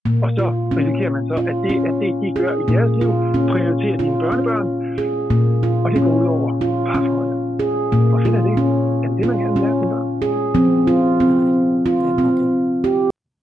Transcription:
<<
  \new Staff \with { instrumentName = "Handpan" } { \time 4/4 \key bes \minor \tempo 4 = 92 bes8 f'8 des'4 f'8 des'4 aes'8 | bes8 f'8 des'4 f'8 des'4 aes'8 | bes8 f'8 des'4 f'8 des'4 aes'8 | bes8 f'8 des'4 f'8 des'4 aes'8 |
c'8 f'8 c'4 f'8 c'4 g'8 | }
  \new Staff \with { instrumentName = "Handpan" } { \clef bass \time 4/4 \key bes \minor bes,1 | bes,1 | bes,1 | bes,1 |
f1 | }
>>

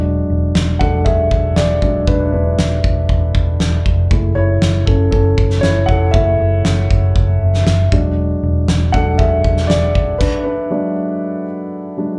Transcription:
<<
  \new Staff \with { instrumentName = "Grand piano" } { \time 4/4 \key e \mixolydian \tempo 4 = 118 r4. <a' fis''>8 <gis' e''>4 <gis' d''>4 | <d' b'>8 <d' b'>4 r2 r8 | r8 <e' cis''>4 <cis' a'>8 <cis' a'>4 <e' cis''>8 <a' fis''>8 | <a' e''>2. r4 |
r4. <a' fis''>8 <gis' e''>4 <gis' d''>4 | <d' b'>8 <d' b'>4 r2 r8 | }
  \new Staff \with { instrumentName = "Grand piano" } { \clef bass \time 4/4 \key e \mixolydian <fis gis d'>4 r8 <fis gis d'>8 r4. <fis gis d'>8~ | <fis gis d'>4 r2. | <a e' gis'>1 | <a e' gis'>4. r2 <fis gis d'>8~ |
<fis gis d'>4 r8 <fis gis d'>8 r2 | r4 <fis gis d'>4. r4 <fis gis d'>8 | }
  \new Staff \with { instrumentName = "Fingered electric bass" } { \clef bass \time 4/4 \key e \mixolydian e,,8 e,,8 e,,8 e,,8 e,,8 e,,8 e,,8 dis,,8 | e,,8 e,,8 e,,8 e,,8 e,,8 e,,8 e,,8 eis,,8 | fis,,8 fis,,8 fis,,8 fis,,8 fis,,8 fis,,8 fis,,8 eis,,8 | fis,,8 fis,,8 fis,,8 fis,,8 fis,,8 fis,,8 fis,,8 e,,8~ |
e,,8 e,,8 e,,8 e,,8 e,,8 e,,8 e,,8 dis,,8 | r1 | }
  \new DrumStaff \with { instrumentName = "Drums" } \drummode { \time 4/4 r4 sn8 bd8 bd8 bd8 sn8 bd8 | bd4 sn8 bd8 bd8 bd8 sn8 bd8 | bd4 sn8 bd8 bd8 bd16 sn16 sn8 bd8 | bd4 sn8 bd8 bd8. sn16 sn8 bd8 |
r4 sn8 bd8 bd8 bd16 sn16 sn8 bd8 | <cymc bd>4 r4 r4 r4 | }
>>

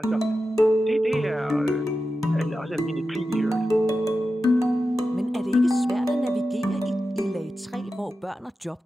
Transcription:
\new Staff \with { instrumentName = "Kalimba" } { \time 12/8 \key a \mixolydian \tempo 4. = 109 << { r8 e''4. r2 d'4 fis'4~ | fis'8 b'4. r8 e'4 fis''8 a'4 cis''4~ | cis''8 fis''4. r8 b'4 g''8 b'4 d''4~ | d''8 d''4. r4. e''8 g'4 b'4 | } \\ { a4 r8 a'4 r8 d4 r8 fis'4 r8 | e4 r8 e'4 r8 a4 r8 cis''4 r8 | b4 r8 b'4 r8 b4 r8 d''4 r8 | g4 r8 g'4 r8 g4 r8 b'4 r8 | } >> }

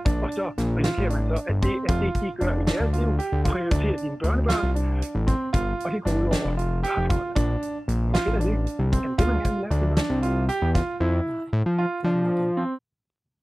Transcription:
<<
  \new Staff \with { instrumentName = "Grand piano" } { \time 7/8 \key d \minor \tempo 4 = 115 d'4 r8 f'8 d'4 c'8 | f'4 d'8 d'8 f'8 g'8 f'8 | d'4 r8 f'8 d'4 c'8 | f'4 d'8 d'8 f'8 g'8 f'8 |
d'4 r8 f'8 d'4 c'8 | f'4 d'8 d'8 f'8 g'8 f'8 | e'4 r8 f'8 d'4 c'8 | }
  \new Staff \with { instrumentName = "Analog synth bass" } { \clef bass \time 7/8 \key d \minor bes,,8 r8 bes,,8. a,,4 g,,8 r16 | f,,8 r8 f,,8. d,4 d,8 r16 | d,8 r8 d,8. c,4 a,,8 r16 | g,,8 r8 g,,8. f,,4 f,,8 r16 |
bes,,8 r8 bes,,8. a,,4 c,8 r16 | d,8 r8 d,8. c,4 e,8 r16 | f,8 r8 a,16 f8 r16 f4. | }
  \new DrumStaff \with { instrumentName = "Drums" } \drummode { \time 7/8 <hh bd>8 hh8 <hh sn>8 <hh sn>8 hh8 hh8 <hh bd>8 | <hh bd>8 <hh bd>8 hh8 <hh sn>8 hh8 hh8 <hh bd>8 | <hh bd>8 hh8 hh8 <hh sn>8 hh8 hh8 <hh bd>8 | <hh bd>8 hh8 <hh sn>8 <hh sn>8 hh8 hh8 <hh bd>8 |
<hh bd>8 hh8 hh8 <hh sn>8 hh8 hh8 <hh bd>8 | <hh bd>8 <hh bd>8 hh8 <hh sn>8 hh8 hh8 <hh bd sn>8 | r4. r4 r4 | }
>>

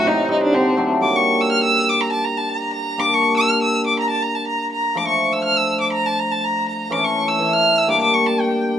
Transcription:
<<
  \new Staff \with { instrumentName = "Violin" } { \time 2/4 \tempo 4 = 122 ees'8 ees'16 d'16 c'8. r16 | d'''16 cis'''8 e'''16 f'''16 e'''8 d'''16 | bes''16 a''16 bes''16 a''16 bes''8 bes''8 | d'''16 cis'''8 e'''16 f'''16 e'''8 d'''16 |
bes''16 a''16 bes''16 a''16 bes''8 bes''8 | d'''16 cis'''8 e'''16 f'''16 e'''8 d'''16 | bes''16 a''16 bes''16 a''16 bes''8 bes''8 | d'''16 cis'''8 e'''8 f'''8 e'''16 |
d'''16 d'''16 cis'''16 a''16 g''8. r16 | }
  \new Staff \with { instrumentName = "Hammered dulcimer" } { \time 2/4 << { r8 <g c' ees'>16 r8. <fis a d'>16 r16 | <g bes d'>2~ | <g bes d'>2 | <g bes d'>2~ |
<g bes d'>2 | <f a d'>2~ | <f a d'>2 | <e a cis'>4 <e a e'>4 |
<g bes d'>2 | } \\ { c4 d4 | r2 | r2 | r2 |
r2 | r2 | r2 | r2 |
r2 | } >> }
>>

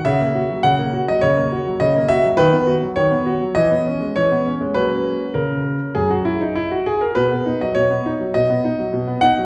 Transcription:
<<
  \new Staff \with { instrumentName = "Grand piano" } { \time 4/4 \key b \major \tempo 4 = 102 e''4 fis''8. dis''16 cis''4 dis''8 e''8 | b'4 cis''4 dis''4 cis''4 | b'4 ais'4 gis'16 fis'16 e'16 dis'16 e'16 fis'16 gis'16 ais'16 | b'8. dis''16 cis''4 dis''4. fis''8 | }
  \new Staff \with { instrumentName = "Grand piano" } { \clef bass \time 4/4 \key b \major cis16 ais16 fis'16 fis16 cis16 ais16 fis'16 fis16 cis16 ais16 fis'16 fis16 cis16 ais16 fis'16 fis16 | dis16 b16 fis'16 fis16 dis16 b16 fis'16 fis16 e16 b16 cis'16 gis16 e16 b16 cis'16 gis16 | <fis ais cis'>4 cis4 fis,4 r4 | b,16 b16 dis'16 fis16 b,16 b16 dis'16 fis16 b,16 b16 dis'16 fis16 b,16 b16 dis'16 fis16 | }
>>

